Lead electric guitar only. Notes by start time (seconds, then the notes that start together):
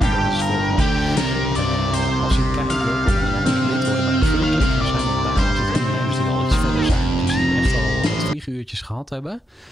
0.03 G4
0.42 A#4
0.80 G4
1.17 A#4
1.56 D5
1.94 C5
2.70 F5
4.43 F5
4.81 D5
5.39 C5
7.30 A#5
8.07 C6